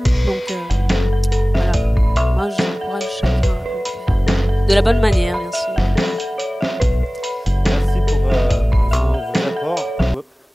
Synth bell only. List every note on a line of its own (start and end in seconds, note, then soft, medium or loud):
0.05 0.26 B4 medium
0.28 0.45 B4 medium
0.47 0.68 B5 medium
0.70 0.89 F#5 medium
0.90 1.10 A4 medium
1.13 1.31 F#5 medium
1.32 1.45 A4 medium
1.54 1.66 E5 medium
1.74 1.94 D5 medium
1.97 2.14 B5 medium
2.17 2.37 E5 loud
2.39 2.58 F#5 medium
2.59 2.72 A4 medium
2.81 3.00 F#5 medium
3.01 3.21 C#5 medium
3.23 3.35 E5 medium
3.43 3.64 B4 medium
3.66 3.83 B4 medium
3.85 4.06 B5 medium
4.07 4.26 F#5 medium
4.27 4.48 A4 medium
4.49 4.68 F#5 medium
4.69 4.82 A4 medium
4.91 5.03 E5 medium
5.11 5.32 D5 medium
5.34 5.52 B5 medium
5.53 5.74 E5 loud
5.76 5.95 F#5 medium
5.95 6.09 A4 medium
6.18 6.38 F#5 medium
6.38 6.59 C#5 medium
6.61 6.72 E5 medium
6.80 7.01 B4 medium
7.03 7.21 B4 medium
7.23 7.44 B5 medium
7.46 7.65 F#5 medium
7.65 7.86 A4 medium
7.88 8.07 F#5 medium
8.07 8.21 A4 medium
8.30 8.41 E5 medium
8.50 8.70 D5 medium
8.72 8.90 B5 medium
8.91 9.12 E5 medium
9.14 9.33 F#5 medium
9.34 9.47 A4 medium
9.56 9.76 F#5 medium
9.77 9.97 C#5 medium
9.99 10.11 E5 medium